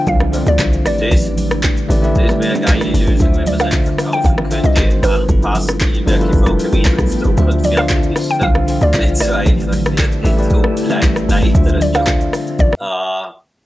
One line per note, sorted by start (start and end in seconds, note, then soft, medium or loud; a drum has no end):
0.00 0.32 D3 medium
0.00 4.73 D3 medium
0.00 0.84 F3 medium
0.00 0.84 C4 medium
0.00 0.33 D4 medium
0.00 4.73 D4 medium
0.00 0.33 F4 medium
0.00 0.34 C5 medium
0.00 0.87 E5 loud
0.00 0.16 F5 medium
0.07 0.43 C2 loud
0.07 0.49 F5 loud
0.07 kick loud
0.07 low conga medium
0.07 shaker medium
0.20 cross-stick medium
0.20 low bongo medium
0.32 0.85 D3 medium
0.32 0.85 D4 medium
0.32 0.85 F4 medium
0.32 0.86 C5 medium
0.32 0.86 D5 medium
0.32 open hi-hat medium
0.32 shaker medium
0.46 0.58 D2 medium
0.46 0.85 D5 medium
0.46 low bongo medium
0.46 shaker medium
0.59 0.87 C2 loud
0.59 kick loud
0.59 clap loud
0.59 high bongo medium
0.59 shaker medium
0.73 shaker medium
0.84 1.09 A1 loud
0.84 3.18 G3 medium
0.84 1.68 A3 medium
0.84 3.18 A3 medium
0.84 1.69 E4 medium
0.84 1.69 G4 medium
0.84 1.70 B4 medium
0.84 1.35 D5 medium
0.84 1.70 D5 medium
0.84 cross-stick medium
0.84 open hi-hat medium
0.84 shaker loud
0.98 shaker soft
1.11 1.86 A1 loud
1.11 kick loud
1.11 low conga medium
1.11 shaker medium
1.25 shaker soft
1.38 open hi-hat medium
1.38 low conga medium
1.38 shaker loud
1.51 cross-stick loud
1.51 shaker medium
1.63 kick loud
1.63 clap loud
1.63 high bongo medium
1.63 shaker medium
1.77 shaker medium
1.88 2.13 A1 loud
1.88 2.00 A3 loud
1.88 2.00 E4 medium
1.88 2.01 G4 medium
1.88 2.01 B4 medium
1.88 2.02 D5 loud
1.88 open hi-hat medium
1.88 shaker medium
2.02 2.86 A3 loud
2.02 2.86 E4 medium
2.02 2.87 G4 medium
2.02 2.87 B4 medium
2.02 2.88 E5 loud
2.02 shaker soft
2.15 kick loud
2.15 low conga medium
2.15 shaker medium
2.29 cross-stick medium
2.29 low bongo medium
2.42 open hi-hat medium
2.42 shaker medium
2.55 low bongo medium
2.55 shaker medium
2.67 2.92 A1 loud
2.67 kick loud
2.67 clap loud
2.67 high bongo medium
2.67 shaker medium
2.81 cross-stick medium
2.81 shaker medium
2.94 3.06 G1 loud
2.94 open hi-hat medium
2.94 shaker loud
3.07 3.22 A1 medium
3.07 shaker soft
3.19 3.94 D2 loud
3.19 3.51 D3 medium
3.19 4.75 F3 medium
3.19 4.75 C4 medium
3.19 3.51 D4 medium
3.19 3.52 F4 medium
3.19 3.52 C5 medium
3.19 3.53 E5 loud
3.19 kick loud
3.19 low conga medium
3.19 shaker medium
3.34 shaker soft
3.46 3.53 D5 medium
3.46 open hi-hat medium
3.46 low conga medium
3.46 shaker loud
3.59 4.32 D3 medium
3.59 4.32 D4 medium
3.59 4.33 F4 medium
3.59 4.33 C5 medium
3.59 4.14 F5 loud
3.59 4.34 F5 medium
3.59 cross-stick loud
3.59 shaker medium
3.72 kick loud
3.72 clap loud
3.72 high bongo medium
3.72 shaker medium
3.86 shaker medium
3.98 cross-stick medium
3.98 open hi-hat soft
3.98 shaker medium
4.12 4.25 G5 loud
4.12 shaker soft
4.24 4.61 A1 medium
4.24 4.62 F5 loud
4.24 kick loud
4.24 low conga medium
4.24 shaker medium
4.38 cross-stick medium
4.38 low bongo medium
4.49 4.76 D3 medium
4.49 4.76 D4 medium
4.49 4.77 F4 medium
4.49 4.77 C5 medium
4.49 4.78 E5 medium
4.49 open hi-hat medium
4.49 shaker medium
4.64 4.76 C2 medium
4.64 5.05 D#5 loud
4.64 low bongo medium
4.64 shaker medium
4.75 5.00 G#1 loud
4.75 5.18 G#3 medium
4.75 5.19 D#4 medium
4.75 5.19 F#4 medium
4.75 5.19 A#4 medium
4.75 4.84 B4 medium
4.75 kick loud
4.75 clap medium
4.75 high bongo medium
4.75 shaker medium
4.85 5.23 C5 medium
4.91 shaker medium
5.03 5.26 G#1 medium
5.03 5.52 B4 medium
5.03 cross-stick medium
5.03 open hi-hat medium
5.03 shaker loud
5.16 shaker soft
5.28 6.03 G1 loud
5.28 7.35 F3 medium
5.28 5.91 G3 medium
5.28 7.35 A3 medium
5.28 7.35 B3 medium
5.28 5.92 D4 medium
5.28 5.92 E4 medium
5.28 5.92 F4 medium
5.28 7.35 G4 medium
5.28 5.92 A4 medium
5.28 5.93 B4 medium
5.28 kick loud
5.28 low conga medium
5.28 shaker medium
5.43 shaker soft
5.55 open hi-hat medium
5.55 low conga medium
5.55 shaker medium
5.68 cross-stick loud
5.68 low bongo medium
5.68 shaker medium
5.81 kick loud
5.81 clap medium
5.81 high bongo medium
5.81 low bongo soft
5.81 shaker medium
5.95 shaker medium
6.06 6.31 G1 loud
6.06 6.17 G3 medium
6.06 6.18 D4 medium
6.06 6.18 E4 medium
6.06 6.18 F4 medium
6.06 6.19 A4 medium
6.06 6.19 B4 loud
6.06 open hi-hat medium
6.06 shaker medium
6.19 7.03 G3 loud
6.19 7.04 D4 medium
6.19 7.04 E4 medium
6.19 7.04 F4 medium
6.19 7.05 A4 medium
6.19 6.28 A#4 medium
6.19 high bongo medium
6.19 shaker soft
6.29 7.08 B4 loud
6.29 shaker medium
6.33 6.45 G1 medium
6.33 kick loud
6.33 low conga medium
6.46 6.58 F1 medium
6.46 cross-stick medium
6.46 low bongo medium
6.46 shaker medium
6.59 open hi-hat medium
6.59 shaker medium
6.72 6.84 G1 medium
6.72 low bongo medium
6.72 shaker medium
6.85 6.98 A1 loud
6.85 kick loud
6.85 clap medium
6.85 high bongo medium
6.85 shaker medium
6.98 7.10 B1 medium
6.98 kick medium
6.98 cross-stick medium
6.98 shaker medium
7.12 open hi-hat medium
7.12 shaker loud
7.24 7.36 G1 medium
7.24 shaker soft
7.36 8.12 D2 loud
7.36 7.68 D3 medium
7.36 11.51 D3 medium
7.36 9.18 F3 medium
7.36 9.18 C4 medium
7.36 7.69 D4 medium
7.36 9.18 F4 medium
7.36 7.69 F4 medium
7.36 7.70 C5 medium
7.36 7.70 E5 loud
7.36 low conga medium
7.36 shaker medium
7.51 shaker soft
7.64 7.78 D5 medium
7.64 open hi-hat medium
7.64 low conga medium
7.64 shaker medium
7.76 8.49 D3 medium
7.76 8.50 D4 medium
7.76 8.50 F4 medium
7.76 8.51 C5 medium
7.76 8.51 D5 medium
7.76 8.26 F5 loud
7.76 cross-stick loud
7.76 shaker medium
7.89 kick loud
7.89 clap medium
7.89 high bongo medium
7.89 shaker medium
8.03 shaker medium
8.16 cross-stick medium
8.16 open hi-hat medium
8.16 shaker medium
8.30 8.43 G5 loud
8.30 shaker soft
8.41 8.78 C2 loud
8.41 8.83 F5 loud
8.41 kick loud
8.41 low conga medium
8.41 shaker medium
8.55 cross-stick medium
8.55 low bongo medium
8.67 9.19 D3 medium
8.67 9.20 D4 medium
8.67 9.20 F4 medium
8.67 9.21 C5 medium
8.67 9.21 F5 medium
8.67 open hi-hat medium
8.67 shaker medium
8.81 8.93 D2 loud
8.81 9.20 D5 loud
8.81 low bongo medium
8.81 shaker medium
8.93 9.22 C2 loud
8.93 kick loud
8.93 clap medium
8.93 high bongo medium
8.93 shaker medium
9.08 shaker medium
9.19 9.44 A1 loud
9.19 11.53 G3 medium
9.19 10.03 A3 medium
9.19 11.53 A3 medium
9.19 10.04 E4 medium
9.19 11.52 E4 medium
9.19 10.04 G4 medium
9.19 10.04 B4 medium
9.19 9.69 D5 medium
9.19 10.05 D5 medium
9.19 cross-stick medium
9.19 open hi-hat medium
9.19 shaker loud
9.33 shaker soft
9.46 10.21 A1 loud
9.46 kick loud
9.46 low conga medium
9.46 shaker medium
9.60 shaker soft
9.72 open hi-hat medium
9.72 low conga medium
9.72 shaker loud
9.86 cross-stick loud
9.86 shaker medium
9.98 kick loud
9.98 clap loud
9.98 high bongo medium
9.98 shaker medium
10.12 shaker medium
10.23 10.48 A1 loud
10.23 10.35 A3 loud
10.23 10.35 E4 medium
10.23 10.35 G4 medium
10.23 10.36 B4 medium
10.23 10.36 E5 loud
10.23 open hi-hat medium
10.23 shaker medium
10.37 11.21 A3 loud
10.37 11.21 E4 medium
10.37 11.21 G4 medium
10.37 11.22 B4 medium
10.37 11.22 D5 loud
10.37 shaker soft
10.50 kick loud
10.50 low conga medium
10.50 shaker medium
10.64 cross-stick medium
10.64 low bongo medium
10.77 open hi-hat medium
10.77 shaker medium
10.90 low bongo medium
10.90 shaker medium
11.02 11.26 A1 loud
11.02 kick loud
11.02 clap medium
11.02 high bongo medium
11.02 shaker medium
11.16 cross-stick medium
11.16 shaker medium
11.29 11.41 G1 loud
11.29 open hi-hat medium
11.29 shaker loud
11.42 11.54 A1 medium
11.42 shaker soft
11.54 12.29 D2 loud
11.54 11.86 D3 medium
11.54 12.75 D3 medium
11.54 12.75 F3 medium
11.54 12.75 C4 medium
11.54 11.86 D4 medium
11.54 12.75 F4 medium
11.54 11.87 F4 medium
11.54 11.87 C5 medium
11.54 11.87 E5 loud
11.54 kick loud
11.54 low conga medium
11.54 shaker medium
11.69 shaker soft
11.81 11.95 D5 loud
11.81 open hi-hat medium
11.81 low conga medium
11.81 shaker loud
11.93 12.67 D3 medium
11.93 12.67 D4 medium
11.93 12.68 F4 medium
11.93 12.68 C5 medium
11.93 12.02 D5 medium
11.93 12.62 F5 loud
11.93 cross-stick loud
11.93 shaker medium
12.03 12.71 F5 medium
12.03 shaker medium
12.07 kick loud
12.07 clap loud
12.07 high bongo medium
12.21 shaker medium
12.33 cross-stick medium
12.33 open hi-hat medium
12.33 shaker medium
12.47 shaker soft
12.59 12.75 A1 medium
12.59 12.75 D5 loud
12.59 kick loud
12.59 low conga medium
12.59 shaker medium